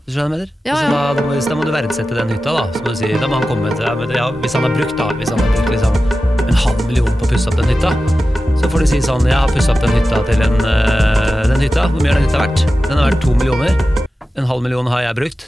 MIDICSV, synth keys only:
0, 0, Header, 1, 2, 480
1, 0, Start_track
1, 0, Key_signature, -2, "major"
1, 0, Tempo, 560748
1, 770, Time_signature, 4, 2, 24, 8
1, 12036, End_track
2, 0, Start_track
2, 0, Title_t, "Synth keys"
2, 0, Program_c, 0, 88
2, 749, Note_on_c, 0, 58, 69
2, 763, Note_on_c, 0, 69, 66
2, 778, Note_on_c, 0, 72, 63
2, 792, Note_on_c, 0, 74, 75
2, 951, Control_c, 0, 64, 127
2, 2645, Note_off_c, 0, 58, 0
2, 2653, Note_off_c, 0, 69, 0
2, 2660, Note_off_c, 0, 72, 0
2, 2667, Note_off_c, 0, 74, 0
2, 2669, Note_on_c, 0, 51, 69
2, 2683, Note_on_c, 0, 63, 65
2, 2697, Note_on_c, 0, 67, 64
2, 2701, Control_c, 0, 64, 0
2, 2712, Note_on_c, 0, 72, 81
2, 2844, Control_c, 0, 64, 127
2, 3856, Note_off_c, 0, 51, 0
2, 3863, Note_off_c, 0, 63, 0
2, 3870, Note_off_c, 0, 67, 0
2, 3878, Note_off_c, 0, 72, 0
2, 3879, Note_on_c, 0, 51, 57
2, 3886, Note_on_c, 0, 63, 50
2, 3893, Note_on_c, 0, 67, 49
2, 3901, Note_on_c, 0, 72, 63
2, 4589, Note_on_c, 0, 58, 72
2, 4603, Note_on_c, 0, 69, 63
2, 4605, Note_off_c, 0, 51, 0
2, 4607, Note_off_c, 0, 72, 0
2, 4608, Note_off_c, 0, 63, 0
2, 4612, Note_off_c, 0, 67, 0
2, 4617, Note_on_c, 0, 72, 65
2, 4620, Control_c, 0, 64, 0
2, 4632, Note_on_c, 0, 74, 77
2, 4777, Control_c, 0, 64, 127
2, 6485, Note_off_c, 0, 58, 0
2, 6493, Note_off_c, 0, 69, 0
2, 6500, Note_off_c, 0, 72, 0
2, 6507, Note_off_c, 0, 74, 0
2, 6509, Note_on_c, 0, 51, 71
2, 6524, Note_on_c, 0, 63, 64
2, 6538, Note_on_c, 0, 65, 50
2, 6543, Control_c, 0, 64, 0
2, 6552, Note_on_c, 0, 72, 81
2, 6594, Note_on_c, 0, 67, 66
2, 6599, Note_off_c, 0, 65, 0
2, 6701, Control_c, 0, 64, 127
2, 7970, Note_on_c, 0, 79, 69
2, 8194, Note_off_c, 0, 79, 0
2, 8211, Note_on_c, 0, 74, 68
2, 8406, Note_off_c, 0, 51, 0
2, 8413, Note_off_c, 0, 63, 0
2, 8427, Note_off_c, 0, 72, 0
2, 8429, Note_on_c, 0, 58, 72
2, 8434, Note_off_c, 0, 74, 0
2, 8444, Note_on_c, 0, 69, 65
2, 8448, Note_off_c, 0, 67, 0
2, 8458, Note_on_c, 0, 72, 63
2, 8461, Control_c, 0, 64, 0
2, 8472, Note_on_c, 0, 74, 81
2, 8631, Control_c, 0, 64, 127
2, 10326, Note_off_c, 0, 58, 0
2, 10333, Note_off_c, 0, 69, 0
2, 10340, Note_off_c, 0, 72, 0
2, 10347, Note_off_c, 0, 74, 0
2, 10349, Note_on_c, 0, 51, 71
2, 10364, Note_on_c, 0, 63, 63
2, 10378, Note_on_c, 0, 67, 62
2, 10380, Control_c, 0, 64, 0
2, 10392, Note_on_c, 0, 72, 75
2, 10517, Control_c, 0, 64, 127
2, 12036, Note_off_c, 0, 51, 0
2, 12036, Note_off_c, 0, 63, 0
2, 12036, Note_off_c, 0, 67, 0
2, 12036, Note_off_c, 0, 72, 0
2, 12036, End_track
0, 0, End_of_file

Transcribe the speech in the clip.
Du skjønner hva jeg mener? Ja, altså. Da, da, må, da må du verdsette den hytta, da. Si, da må han komme til, ja, Hvis han har brukt da, hvis han har brukt liksom en halv million på å pusse opp den hytta, så får de si sånn Jeg har pussa opp den hytta til en øh, Den hytta, hvor mye har den hytta vært? Den har vært to millioner. En halv million har jeg brukt.